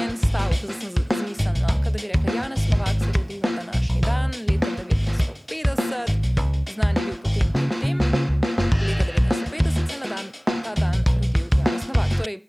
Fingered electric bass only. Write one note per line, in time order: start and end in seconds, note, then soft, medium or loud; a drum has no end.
0.09 muted fingered electric bass stroke medium
0.23 0.47 G#1 medium
1.39 1.52 G#1 loud
1.55 1.69 B1 medium
1.69 1.93 C#2 medium
2.14 2.25 D#2 loud
2.43 muted fingered electric bass stroke medium
2.57 2.81 G#1 medium
2.86 3.10 G#1 loud
3.74 3.87 B1 medium
3.89 4.03 B1 medium
4.03 4.27 C#2 loud
4.49 4.60 D#2 medium
4.77 muted fingered electric bass stroke soft
4.91 5.15 G#1 medium
6.08 6.21 G#1 medium
6.24 6.37 B1 medium
6.37 6.61 C#2 loud
6.83 6.94 D#2 medium
7.11 muted fingered electric bass stroke soft
7.25 7.49 G#1 loud
7.54 7.67 C#3 loud
7.83 7.96 C#3 loud
7.99 8.11 C#2 medium
8.13 8.26 C#3 loud
8.29 8.40 C#2 medium
8.58 8.69 F#1 medium
8.72 8.96 G#1 loud
9.17 9.28 B1 medium
9.46 muted fingered electric bass stroke medium
9.60 9.84 D#2 loud
10.78 10.90 D#2 medium
10.93 11.04 A#1 medium
11.06 11.30 B1 loud
11.52 11.63 C#2 loud
11.82 muted fingered electric bass stroke soft
11.95 12.19 F#1 medium